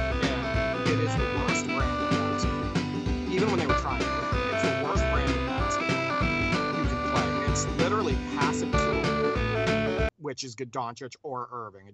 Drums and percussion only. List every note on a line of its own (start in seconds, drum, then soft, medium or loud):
0.11 kick medium
0.11 ride medium
0.22 snare loud
0.22 ride medium
0.43 ride medium
0.53 kick loud
0.53 ride medium
0.74 ride medium
0.85 snare loud
0.85 ride medium
1.06 ride medium
1.16 kick loud
1.16 ride medium
1.37 kick medium
1.37 ride medium
1.48 snare loud
1.48 ride medium
1.68 ride medium
1.79 kick loud
1.79 ride medium
2.00 ride medium
2.11 snare loud
2.11 ride medium
2.32 ride medium
2.43 kick loud
2.43 ride medium
2.63 kick medium
2.63 ride medium
2.75 snare loud
2.75 ride medium
2.94 ride medium
3.06 kick loud
3.06 ride medium
3.26 ride medium
3.37 snare medium
3.47 snare medium
3.58 snare loud
3.69 kick loud
3.69 ride medium
3.88 kick medium
3.88 ride medium
4.00 snare loud
4.00 ride medium
4.20 ride medium
4.31 kick loud
4.31 ride medium
4.51 ride medium
4.63 snare loud
4.63 ride medium
4.83 ride medium
4.95 kick loud
4.95 ride medium
5.15 kick medium
5.15 ride medium
5.27 snare loud
5.27 ride medium
5.47 ride medium
5.58 kick loud
5.58 ride medium
5.78 ride medium
5.89 snare loud
5.89 ride medium
6.09 ride medium
6.21 kick loud
6.21 ride medium
6.40 kick medium
6.40 ride medium
6.52 snare loud
6.52 ride medium
6.72 ride medium
6.84 kick loud
6.84 ride medium
7.04 ride medium
7.16 snare loud
7.16 ride medium
7.36 ride medium
7.47 kick loud
7.47 ride medium
7.67 kick medium
7.67 ride medium
7.79 snare loud
7.79 ride medium
8.00 ride medium
8.10 kick loud
8.10 ride medium
8.30 ride medium
8.41 snare loud
8.41 ride medium
8.61 ride medium
8.73 kick loud
8.73 ride medium
8.93 kick medium
8.93 ride medium
9.04 snare loud
9.04 ride medium
9.24 ride medium
9.35 kick loud
9.35 snare soft
9.35 ride medium
9.55 ride medium
9.66 snare loud
9.66 ride medium
9.86 ride medium
9.98 kick loud
9.98 ride medium